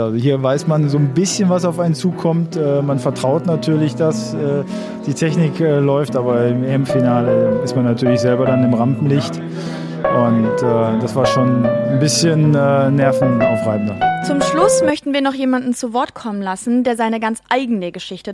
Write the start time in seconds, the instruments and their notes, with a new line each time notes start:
0.53 nylon-string guitar E3 G3 D4 F#4
0.93 nylon-string guitar G3 D4 F#4
1.32 nylon-string guitar B2
1.51 nylon-string guitar G3 D4 F#4
2.11 nylon-string guitar E3 G3 D4 F#4
2.51 nylon-string guitar G3 D4 F#4
2.90 nylon-string guitar B2
3.11 nylon-string guitar G3 D4 F#4
3.51 nylon-string guitar A3 D#4
3.71 nylon-string guitar B2
4.10 nylon-string guitar A3 C4 D#4
4.50 nylon-string guitar F#3
4.69 nylon-string guitar A3 C4 D#4
5.28 nylon-string guitar F#3 C4 E4 A4
5.69 nylon-string guitar C4 E4 A4
6.07 nylon-string guitar B2 A3 C4 D#4
6.28 nylon-string guitar A3 C4 D#4
6.67 nylon-string guitar G3 D4 F#4
6.88 nylon-string guitar E3, grand piano D5
7.07 nylon-string guitar G3 D4 F#4
7.27 grand piano C5
7.46 grand piano B4
7.66 nylon-string guitar B2 G3 D4 F#4
8.06 grand piano D5
8.27 nylon-string guitar G3 B3 C#4
8.45 nylon-string guitar A2, grand piano E5
9.05 nylon-string guitar G3 B3 C#4
9.25 nylon-string guitar E3
9.65 nylon-string guitar G3 B3 C#4
10.04 nylon-string guitar D3 F#3 C#4 E4, grand piano C#5
10.25 nylon-string guitar F#3 C#4 E4
10.44 grand piano B4
10.63 grand piano A4
10.85 nylon-string guitar A2 F#3 C#4 E4
11.24 grand piano C#5
11.43 nylon-string guitar A3 D4 E4
11.64 nylon-string guitar B2, grand piano D5
12.23 nylon-string guitar G#3 C4 D4
12.43 nylon-string guitar A#2
12.83 nylon-string guitar G#3 C4 D4
13.01 grand piano C5
13.21 nylon-string guitar A2 F#3 B3 C#4, grand piano C#5
13.41 grand piano E5
13.61 nylon-string guitar F#3 B3 C#4
14.01 nylon-string guitar E3, grand piano F#5
14.22 nylon-string guitar F#3 B3 C#4
14.41 grand piano C#5
14.60 grand piano C5
14.80 nylon-string guitar G#2 F#3 C4 D4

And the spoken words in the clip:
Also hier weiß man so ein bisschen, was auf einen zukommt. Äh, man vertraut natürlich, dass äh, die Technik äh, läuft, aber im EM-Finale ist man natürlich selber dann im Rampenlicht. Und das war schon ein bisschen nervenaufreibender. Zum Schluss möchten wir noch jemanden zu Wort kommen lassen, der seine ganz eigene Geschichte